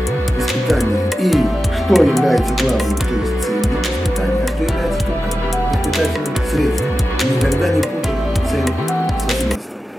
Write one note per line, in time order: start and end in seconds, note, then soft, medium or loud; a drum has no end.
0.00 0.24 F#3 loud
0.00 0.24 B3 medium
0.00 1.31 B3 medium
0.00 0.25 D4 medium
0.00 1.31 D4 medium
0.00 0.25 F#4 loud
0.00 1.31 F#4 medium
0.07 0.19 D3 loud
0.07 0.46 B4 medium
0.07 closed hi-hat medium
0.17 0.27 B1 loud
0.28 0.51 B1 loud
0.28 kick loud
0.28 closed hi-hat medium
0.38 1.07 F#3 medium
0.38 1.07 B3 medium
0.38 1.07 D4 medium
0.38 1.08 F#4 medium
0.49 0.69 B2 loud
0.49 0.67 C5 medium
0.49 clap loud
0.49 closed hi-hat medium
0.70 1.10 F#2 loud
0.70 0.88 B4 medium
0.70 kick loud
0.70 closed hi-hat medium
0.81 closed hi-hat medium
0.91 1.09 C5 medium
1.12 1.30 D5 medium
1.12 cross-stick loud
1.12 closed hi-hat medium
1.32 1.63 A1 loud
1.32 1.92 A3 loud
1.32 2.99 A3 medium
1.32 1.93 C4 loud
1.32 2.99 C4 medium
1.32 1.93 E4 medium
1.32 2.99 G4 medium
1.32 1.93 G4 loud
1.32 1.51 E5 loud
1.32 kick loud
1.32 closed hi-hat medium
1.54 1.72 D5 medium
1.64 2.08 E2 loud
1.64 kick loud
1.64 closed hi-hat medium
1.75 2.14 E5 medium
1.96 cross-stick medium
1.96 closed hi-hat medium
2.06 2.36 E3 loud
2.06 2.32 A3 medium
2.06 2.32 C4 medium
2.06 2.32 E4 medium
2.06 2.32 G4 medium
2.17 2.35 F#5 medium
2.17 closed hi-hat medium
2.38 2.71 A1 loud
2.38 2.72 A3 medium
2.38 2.72 C4 medium
2.38 2.72 E4 medium
2.38 2.73 G4 medium
2.38 kick loud
2.48 closed hi-hat medium
2.59 2.77 C5 medium
2.59 clap loud
2.69 2.99 C2 loud
2.69 closed hi-hat medium
2.79 2.97 A3 medium
2.79 2.97 C4 medium
2.79 2.97 E4 medium
2.79 2.97 G4 medium
2.79 cross-stick loud
2.79 open hi-hat medium
2.90 closed hi-hat soft
2.97 3.60 F#3 loud
2.97 3.60 B3 medium
2.97 3.61 D4 medium
2.97 3.19 B4 medium
2.97 closed hi-hat medium
3.01 3.21 B1 loud
3.01 4.67 B3 medium
3.01 4.67 D4 medium
3.01 4.67 F#4 medium
3.01 3.61 F#4 loud
3.01 kick loud
3.01 closed hi-hat medium
3.21 3.42 B1 loud
3.21 3.40 A4 medium
3.43 3.82 B4 medium
3.43 closed hi-hat medium
3.64 3.97 B1 loud
3.64 kick medium
3.64 closed hi-hat medium
3.74 4.43 F#3 medium
3.74 4.43 B3 medium
3.74 4.43 D4 medium
3.74 4.43 F#4 medium
3.85 4.03 C5 medium
3.85 clap loud
3.85 closed hi-hat medium
3.95 4.05 F#2 loud
4.06 4.66 A1 loud
4.06 4.24 B4 medium
4.06 kick loud
4.06 closed hi-hat medium
4.16 closed hi-hat medium
4.26 4.45 C5 medium
4.47 cross-stick loud
4.47 closed hi-hat medium
4.68 4.99 E1 loud
4.68 6.35 E3 medium
4.68 5.28 G3 medium
4.68 5.28 B3 medium
4.68 6.35 E4 medium
4.68 5.29 E4 medium
4.68 6.35 G4 medium
4.68 5.29 G4 loud
4.68 6.35 B4 medium
4.68 4.87 E5 medium
4.68 kick loud
4.68 closed hi-hat medium
4.90 5.08 D5 medium
5.00 5.70 E1 loud
5.00 kick loud
5.00 closed hi-hat medium
5.11 5.50 E5 medium
5.31 closed hi-hat medium
5.42 5.68 G3 medium
5.42 5.68 B3 medium
5.42 5.68 E4 medium
5.42 5.68 G4 medium
5.53 5.71 F#5 medium
5.53 closed hi-hat medium
5.73 6.14 E2 loud
5.73 6.08 G3 medium
5.73 6.08 B3 medium
5.73 6.08 E4 medium
5.73 6.08 G4 medium
5.73 kick loud
5.84 closed hi-hat medium
5.94 6.34 E5 medium
5.94 clap loud
6.05 closed hi-hat medium
6.15 6.32 G3 medium
6.15 6.33 B3 medium
6.15 6.33 E4 medium
6.15 6.33 F#4 medium
6.15 cross-stick loud
6.26 closed hi-hat medium
6.35 6.57 B1 loud
6.35 6.96 F#3 loud
6.35 6.96 B3 medium
6.35 8.03 B3 medium
6.35 6.96 D4 medium
6.35 8.03 D4 medium
6.35 6.96 F#4 loud
6.35 8.03 F#4 medium
6.35 6.55 B4 loud
6.35 kick loud
6.35 closed hi-hat medium
6.57 6.80 B1 loud
6.57 6.75 A4 medium
6.78 6.90 D3 loud
6.78 7.18 B4 medium
6.78 closed hi-hat medium
6.89 6.99 B1 loud
6.99 7.22 B1 loud
6.99 kick medium
6.99 closed hi-hat medium
7.10 7.78 F#3 medium
7.10 7.78 B3 medium
7.10 7.79 D4 medium
7.10 7.79 F#4 medium
7.20 7.40 B2 loud
7.20 7.39 C5 medium
7.20 clap loud
7.20 closed hi-hat medium
7.41 7.82 F#2 loud
7.41 7.59 B4 medium
7.41 kick loud
7.41 closed hi-hat medium
7.52 closed hi-hat medium
7.62 7.80 C5 medium
7.83 8.01 D5 medium
7.83 cross-stick loud
7.83 closed hi-hat medium
8.03 8.34 A1 loud
8.03 8.64 A3 loud
8.03 9.55 A3 medium
8.03 8.64 C4 loud
8.03 9.55 C4 medium
8.03 8.64 E4 medium
8.03 9.55 G4 medium
8.03 8.64 G4 loud
8.03 8.22 E5 loud
8.03 kick loud
8.03 closed hi-hat medium
8.25 8.43 D5 medium
8.36 8.79 E2 loud
8.36 kick loud
8.36 closed hi-hat medium
8.46 8.86 E5 medium
8.67 cross-stick loud
8.67 closed hi-hat medium
8.77 9.08 E3 loud
8.77 9.03 A3 medium
8.77 9.03 C4 medium
8.77 9.04 E4 medium
8.77 9.04 G4 medium
8.88 9.07 F#5 medium
8.88 closed hi-hat medium
9.09 9.42 A1 loud
9.09 9.43 A3 medium
9.09 9.44 C4 medium
9.09 9.44 E4 medium
9.09 9.44 G4 medium
9.09 kick loud
9.20 closed hi-hat medium
9.30 9.48 C5 medium
9.30 clap loud
9.40 9.55 C2 loud
9.40 closed hi-hat medium
9.51 9.55 A3 medium
9.51 9.55 C4 medium
9.51 9.55 E4 medium
9.51 9.55 G4 medium
9.51 cross-stick loud
9.51 open hi-hat medium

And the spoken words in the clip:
воспитание и что является главным, то есть целью воспитания, а что является только воспитательным средством. И никогда не путать цель со средством.